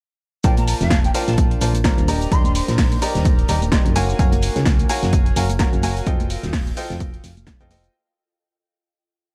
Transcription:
0.44 A#1 D4 F4 A#4 C5 D5 G5 A5, kick, closed hi-hat, tambourine, shaker
0.57 A#5, closed hi-hat, tambourine, high conga, shaker
0.67 A#5, open hi-hat, tambourine, shaker
0.77 A#4 F5
0.81 F1, snare, closed hi-hat, tambourine, shaker
0.90 kick, snare, closed hi-hat, tambourine, shaker
1.04 G5, closed hi-hat, tambourine, high conga, shaker
1.14 F4 A#4 C5 D5 G5 A5, open hi-hat, tambourine, shaker
1.28 A#1, snare, closed hi-hat, tambourine, shaker
1.37 kick, closed hi-hat, tambourine, high conga, shaker
1.51 closed hi-hat, tambourine
1.61 A#1 F4 A#4 C5 D5 A5, snare, open hi-hat, tambourine, shaker
1.74 closed hi-hat, tambourine, high conga, shaker
1.84 F4 A#4 C5 D5 A#5, kick, snare, closed hi-hat, tambourine, shaker
1.98 D#1, closed hi-hat, tambourine, shaker
2.08 D#4 G4 A#4 D5 D#5 A#5, open hi-hat, tambourine, high conga, shaker
2.21 closed hi-hat, tambourine, shaker
2.31 D#1 G4 A#4 D5 D#5 A#5 C6, kick, closed hi-hat, tambourine, shaker
2.44 C6, closed hi-hat, tambourine, high conga, shaker
2.55 C6, open hi-hat, tambourine, shaker
2.68 A#1, snare, closed hi-hat, tambourine, shaker
2.78 kick, snare, closed hi-hat, open hi-hat, tambourine, shaker
2.92 closed hi-hat, tambourine, high conga, shaker
3.02 G4 A#4 D5 D#5 A#5, open hi-hat, tambourine, shaker
3.15 D#1, snare, closed hi-hat, tambourine, shaker
3.25 kick, closed hi-hat, tambourine, high conga, shaker
3.39 closed hi-hat, tambourine
3.48 D#1 G4 A#4 D5 D#5 A#5, snare, open hi-hat, tambourine, shaker
3.62 closed hi-hat, tambourine, high conga, shaker
3.72 G4 A#4 D5 D#5 C6, kick, snare, closed hi-hat, tambourine, shaker
3.85 F#1, closed hi-hat, tambourine, shaker
3.96 F#4 A#4 C#5 F5 G#5, open hi-hat, tambourine, high conga, shaker
4.09 shaker
4.19 F#1 F#4 A#4 C#5 F5 G#5, kick, closed hi-hat, tambourine, shaker
4.32 closed hi-hat, tambourine, high conga, shaker
4.42 open hi-hat, tambourine, shaker
4.56 C#2, snare, closed hi-hat, tambourine, shaker
4.66 kick, snare, closed hi-hat, tambourine, shaker
4.71 F5
4.79 closed hi-hat, tambourine, high conga, shaker
4.89 F#4 A#4 C#5 F5 G#5, open hi-hat, tambourine, shaker
5.03 F#1, snare, closed hi-hat, tambourine, shaker
5.13 kick, closed hi-hat, tambourine, high conga, shaker
5.26 closed hi-hat, tambourine
5.36 F#1 F#4 A#4 C#5 F5 G#5, snare, open hi-hat, tambourine, shaker
5.50 closed hi-hat, tambourine, high conga, shaker
5.59 F#4 A#4 C#5 F5 A#5, kick, snare, closed hi-hat, tambourine, shaker
5.73 F#1, closed hi-hat, tambourine, shaker
5.83 F#4 A#4 C#5 F5 G#5, open hi-hat, tambourine, high conga, shaker
5.97 closed hi-hat, tambourine, shaker
6.06 F1 F4 A4 C5 D#5 G5, kick, closed hi-hat, tambourine, shaker
6.20 closed hi-hat, tambourine, high conga, shaker
6.30 open hi-hat, tambourine, shaker
6.43 D#1, snare, closed hi-hat, tambourine, shaker
6.53 kick, snare, closed hi-hat, open hi-hat, tambourine, shaker
6.67 closed hi-hat, tambourine, high conga, shaker
6.77 F4 A4 C5 D#5 G5, open hi-hat, tambourine, shaker
6.90 F1, snare, closed hi-hat, shaker
7.00 kick, closed hi-hat, tambourine, high conga, shaker
7.14 closed hi-hat, tambourine
7.24 F1, snare, open hi-hat, tambourine, shaker
7.37 closed hi-hat, tambourine, high conga, shaker
7.47 kick, snare, closed hi-hat, tambourine, shaker
7.60 F1 F4 A4 C5 D#5 G5, closed hi-hat, tambourine, shaker
7.71 F4 A4 C5 D#5 G5, open hi-hat, tambourine, high conga, shaker
7.84 closed hi-hat, tambourine, shaker

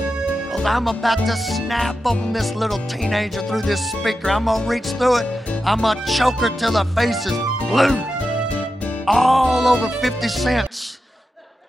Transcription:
Already playing: D2 C#5
0.26 E2 E3 G3 C#4 E4 A4
0.45 muted upright bass stroke
0.57 C#2 E3 G3 C#4 E4 A4
0.87 D2 D3 A3 C4 F#4 A4
1.07 E5
1.16 F#2 D3 A3 C4 F#4 A4
1.21 F#5
1.47 E2 D3 A3 C4 F#4 A4 A5
1.66 muted upright bass stroke
1.77 D2 D3 A3 C4 F#4 A4
2.09 G2 D3 F3 B3 D4 G4
2.39 A2 D3 F3 B3 D4 G4
2.70 B2 D3 F3 B3 D4 G4
3.02 G2 D3 F3 B3 D4 G4
3.31 A2 E3 G3 C#4 E4 A4
3.52 G5
3.63 F2 E3 G3 C#4 E4 A4 A5
3.92 E2 E3 G3 C#4 E4 A4 C#6
4.24 C#2 E3 G3 C#4 E4 A4
4.55 A1 E3 G3 C#4 E4 A4
4.73 muted upright bass stroke
4.84 G1 E3 G3 C#4 E4 A4
5.15 A#1 E3 G3 C#4 E4 A4
5.46 A1 E3 G3 C#4 E4 A4
5.75 D2 D3 F3
5.79 C4 D4 A4
5.95 G5
6.07 C2 D3 F3 C4 D4 A4 A5
6.37 E2 D3 F3 C4 D4 A4 C6
6.67 F2 D3 F3 C4 D4 A4
6.97 G2 D3 F3 A#3 D4 G4 D5
7.10 F5
7.20 A5
7.28 A2 D3 F3 A#3 D4 G4 D6
7.47 C6
7.59 A#2 D3 F3 A#3 D4 G4 A#5
7.69 C6
7.80 A#5
7.88 D3 F3 A#3 D4 G4 A5
8.08 F5
8.20 A2 D3 G3 D4 E4 A4 E5
8.49 G2 D3 G3 D4 E4 A4
8.80 D2 D3 G3 D4 E4 A4
9.12 E2 D3 G3 D4 E4 A4
9.43 D2 D3 F3 C4 D4 A4 E5
9.62 C4 D4 A4
9.73 G1 D3 F3 C4 D4 A4
9.92 D5
10.04 A1 D3 F3 C4 D4 A4 C5
10.21 F5
10.35 C2 D3 F3 C4 D4 A4 D5

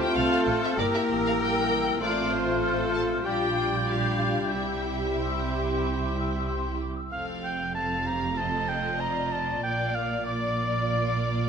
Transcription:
Already playing: A3 C4 E4 F4 G4 C5 F6
0.02 G5
0.16 C2 A3 C4 F4 A4 F5
0.32 F5
0.47 A1
0.64 E5
0.78 G1 A#3 E4 G4 A#4 D5 E6
0.94 E5
1.09 A1
1.26 F5
1.40 A#1 G3 A#3 G4 G5
1.71 A1
2.01 A1 A3 C4 F4 C5 D5 F6
2.32 C5
2.63 A4
2.94 A5
3.25 A#1 G3 D4 F4 G4 D5 G5 G6
3.57 F4
3.88 G3 D4 F4 G4 F5
4.21 D4
4.52 C2 G3 C4 E4 G4 E5
5.19 C5 E6
5.52 D6
6.16 E6
6.48 C6
6.80 D6
6.96 E6
7.11 F1 F2 C4 A4 F5
7.44 G5
7.75 C4 A4 F5 A5
8.06 G4 A#5
8.37 C4 F4 A4 D#5 A5
8.69 G5
9.00 D5 A#5
9.32 A5
9.63 A#1 A#2 A#3 F4 D5 G5
9.94 F5
10.26 A#3 F4 D5

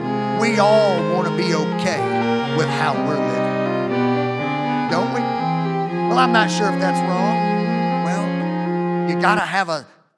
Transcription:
0.02 C3 G#3 G#4
0.50 C#3 A#4
0.98 D#3 C5
1.23 A#4
1.48 F3
1.72 G#4
1.95 A#2 A#3 G4 G5
2.21 A#4
2.44 C#3 F5
2.69 G#4
2.93 C3 G3 G4 D#5
3.17 D#4
3.66 F4
3.90 B2 B3 G4 D5
4.15 D4
4.39 D3 C4 G#4
4.64 B3
4.89 C3 A#3 A#4 G5
5.14 G#4
5.38 E3 C4
5.65 G4
5.89 F3 F4 G#4 G#5
6.41 D#4
6.66 C#4
6.91 C4
7.16 A#3
7.41 G#3
7.66 A#3
7.91 C4
8.15 C#4
8.40 D#4
8.66 F4

